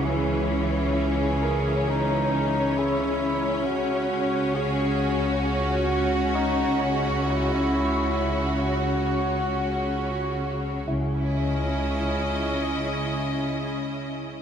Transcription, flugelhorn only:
X:1
M:4/4
L:1/8
Q:1/4=67
K:C#dor
V:1 name="Flugelhorn"
G z G2 D2 E2 | F2 G z F2 D G | E3 F4 z | C8 |]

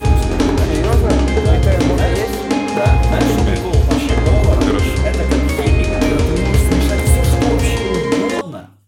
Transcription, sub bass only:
X:1
M:4/4
L:1/8
Q:1/4=171
K:Fm
V:1 name="Sub bass" clef=bass
F,,,4 C,,3 z | B,,,4 z4 | B,,,4 z3 B,,, | F,,,4 C,,3 z |
F,,,4 C,,3 z | B,,,4 z4 |]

